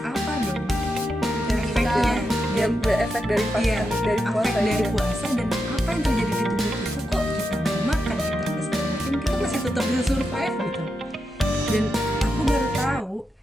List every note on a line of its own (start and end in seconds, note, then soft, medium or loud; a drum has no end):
0.00 0.65 D#3 medium
0.00 2.80 D#3 medium
0.00 0.65 A#3 medium
0.00 2.80 A#3 medium
0.00 0.66 D4 medium
0.00 0.66 G4 medium
0.00 2.80 G4 medium
0.00 0.12 A#4 medium
0.15 0.35 D#2 medium
0.15 0.25 G3 medium
0.15 0.53 G4 medium
0.15 snare loud
0.15 closed hi-hat medium
0.43 0.62 D2 medium
0.43 muted clean electric guitar stroke soft
0.43 closed hi-hat medium
0.56 0.65 A#3 medium
0.68 0.89 D#2 loud
0.68 2.00 D#3 medium
0.68 2.01 A#3 medium
0.68 2.01 D4 medium
0.68 1.24 G4 medium
0.68 2.01 G4 medium
0.68 kick medium
0.68 closed hi-hat medium
0.83 muted clean electric guitar stroke soft
0.97 1.05 C4 medium
0.97 closed hi-hat medium
1.10 1.19 D#2 medium
1.10 1.19 D4 medium
1.22 1.42 D#2 medium
1.22 1.32 C4 medium
1.22 1.78 A#4 medium
1.22 snare loud
1.22 closed hi-hat medium
1.36 muted clean electric guitar stroke soft
1.50 1.69 D#2 medium
1.50 kick medium
1.50 closed hi-hat medium
1.63 1.72 A#3 medium
1.76 1.96 D#2 medium
1.76 2.26 C5 medium
1.76 kick medium
1.76 closed hi-hat medium
1.90 1.99 D4 medium
2.03 2.84 D#3 soft
2.03 2.23 D#3 medium
2.03 2.82 A#3 soft
2.03 2.83 D4 soft
2.03 2.10 F#4 soft
2.03 muted clean electric guitar stroke soft
2.03 kick medium
2.03 closed hi-hat medium
2.10 2.87 G4 soft
2.17 2.25 A#3 medium
2.30 2.50 D#2 medium
2.30 2.67 A#4 medium
2.30 muted clean electric guitar stroke soft
2.30 snare loud
2.30 closed hi-hat medium
2.44 2.52 C4 medium
2.57 2.76 A1 medium
2.57 2.66 A#3 medium
2.57 closed hi-hat medium
2.83 3.03 A#1 medium
2.83 4.67 F3 medium
2.83 7.09 F3 medium
2.83 4.67 A#3 medium
2.83 2.93 A#3 medium
2.83 9.23 A#3 medium
2.83 4.68 D4 medium
2.83 3.39 D5 medium
2.83 4.70 A5 medium
2.83 4.68 A5 medium
2.83 kick loud
2.83 closed hi-hat medium
3.11 muted clean electric guitar stroke soft
3.11 closed hi-hat medium
3.24 3.34 A#1 medium
3.24 3.33 A3 medium
3.37 3.57 A#1 medium
3.37 3.46 G3 medium
3.37 3.92 C5 medium
3.37 snare loud
3.37 closed hi-hat medium
3.64 3.84 A#1 medium
3.64 muted clean electric guitar stroke soft
3.64 kick medium
3.64 closed hi-hat medium
3.77 3.86 A3 medium
3.91 4.10 A#1 medium
3.91 4.46 A#4 medium
3.91 muted clean electric guitar stroke soft
3.91 closed hi-hat medium
4.05 4.13 F3 medium
4.18 4.37 A#2 medium
4.18 4.27 G3 medium
4.18 closed hi-hat medium
4.44 4.64 A#1 medium
4.44 4.53 A3 medium
4.44 4.82 G4 medium
4.44 snare loud
4.44 closed hi-hat medium
4.70 5.10 A#1 medium
4.70 6.81 F3 medium
4.70 6.81 A#3 medium
4.70 6.82 D4 medium
4.70 7.10 G4 medium
4.70 6.82 G4 medium
4.70 muted clean electric guitar stroke soft
4.70 closed hi-hat medium
4.85 4.93 A#3 medium
4.85 closed hi-hat soft
4.98 5.48 D5 medium
4.98 kick medium
4.98 closed hi-hat medium
5.12 muted clean electric guitar stroke soft
5.25 5.34 C4 medium
5.25 closed hi-hat medium
5.38 5.48 A#1 medium
5.38 5.47 A#3 medium
5.51 5.71 A#1 medium
5.51 5.60 G3 medium
5.51 6.07 C5 medium
5.51 snare loud
5.51 closed hi-hat medium
5.65 muted clean electric guitar stroke soft
5.79 5.98 A#1 medium
5.79 kick medium
5.79 closed hi-hat medium
5.92 6.01 A#3 medium
6.05 6.24 A#1 medium
6.05 6.30 A#4 medium
6.05 kick medium
6.05 closed hi-hat medium
6.19 6.28 F3 medium
6.32 6.51 A#2 medium
6.32 6.82 A#4 medium
6.32 muted clean electric guitar stroke soft
6.32 closed hi-hat medium
6.46 6.54 G3 medium
6.59 6.78 A#1 medium
6.59 muted clean electric guitar stroke soft
6.59 snare loud
6.59 closed hi-hat medium
6.72 6.81 C4 medium
6.86 7.05 D2 medium
6.86 6.95 A#3 medium
6.86 closed hi-hat medium
6.99 closed hi-hat medium
7.11 7.32 D#2 medium
7.11 8.44 D3 medium
7.11 8.43 D#3 medium
7.11 11.24 G3 medium
7.11 8.43 A#3 medium
7.11 7.21 D#4 medium
7.11 9.25 G4 medium
7.11 8.44 G4 medium
7.11 7.62 D#5 loud
7.11 kick loud
7.11 closed hi-hat medium
7.39 muted clean electric guitar stroke soft
7.39 closed hi-hat medium
7.53 7.62 D#2 medium
7.53 7.62 A#3 medium
7.53 closed hi-hat soft
7.65 7.85 D#2 loud
7.65 7.75 G3 medium
7.65 8.21 D5 medium
7.65 snare loud
7.65 closed hi-hat medium
7.93 8.12 D#2 medium
7.93 muted clean electric guitar stroke soft
7.93 kick medium
7.93 closed hi-hat medium
8.06 8.15 A#3 medium
8.18 8.39 D#2 medium
8.18 8.74 D#5 medium
8.18 muted clean electric guitar stroke soft
8.18 closed hi-hat medium
8.33 8.42 F3 medium
8.46 9.24 D#3 soft
8.46 8.66 D#3 medium
8.46 8.55 G3 medium
8.46 9.25 A#3 soft
8.46 9.27 D4 soft
8.46 9.27 G4 medium
8.46 closed hi-hat medium
8.72 8.93 D#2 medium
8.72 8.82 A#3 medium
8.72 9.24 D5 medium
8.72 snare loud
8.72 closed hi-hat medium
9.00 9.19 D#2 medium
9.00 muted clean electric guitar stroke soft
9.00 closed hi-hat medium
9.14 9.22 A#3 medium
9.26 9.46 F2 loud
9.26 11.36 D#3 medium
9.26 11.37 A#3 medium
9.26 11.24 A#3 medium
9.26 11.24 C4 medium
9.26 11.37 C4 medium
9.26 11.24 F4 medium
9.26 11.38 F4 medium
9.26 9.76 D5 medium
9.26 kick loud
9.26 closed hi-hat medium
9.41 muted clean electric guitar stroke soft
9.54 9.62 C4 medium
9.54 closed hi-hat medium
9.67 9.77 F2 medium
9.67 9.76 A#3 medium
9.67 closed hi-hat soft
9.80 10.00 F2 medium
9.80 9.89 D4 medium
9.80 10.30 C5 medium
9.80 snare loud
9.80 closed hi-hat medium
9.94 muted clean electric guitar stroke soft
10.07 10.26 F2 medium
10.07 kick medium
10.07 closed hi-hat medium
10.21 10.29 C4 medium
10.34 10.84 A#4 medium
10.47 10.56 A#3 medium
10.60 11.43 C5 medium
10.60 muted clean electric guitar stroke soft
10.74 10.83 C4 medium
10.88 muted clean electric guitar stroke soft
11.01 11.10 C4 medium
11.14 11.23 D#4 medium
11.40 11.60 G1 loud
11.40 13.00 D3 medium
11.40 13.00 F3 medium
11.40 13.00 G3 medium
11.40 11.50 G3 medium
11.40 13.00 A#3 medium
11.40 13.00 D4 medium
11.40 13.00 F4 medium
11.40 13.00 G4 medium
11.40 11.96 D5 medium
11.40 kick loud
11.40 crash medium
11.55 muted clean electric guitar stroke soft
11.68 11.87 G1 medium
11.68 11.77 A#3 medium
11.68 closed hi-hat medium
11.94 12.14 G1 loud
11.94 12.46 A#4 medium
11.94 snare loud
11.94 closed hi-hat medium
11.94 tambourine medium
12.21 12.50 A1 medium
12.21 12.30 C4 medium
12.21 kick loud
12.21 closed hi-hat medium
12.47 13.00 A#4 medium
12.47 kick loud
12.47 closed hi-hat medium
12.75 12.94 G1 loud
12.75 12.84 D4 medium
12.75 closed hi-hat medium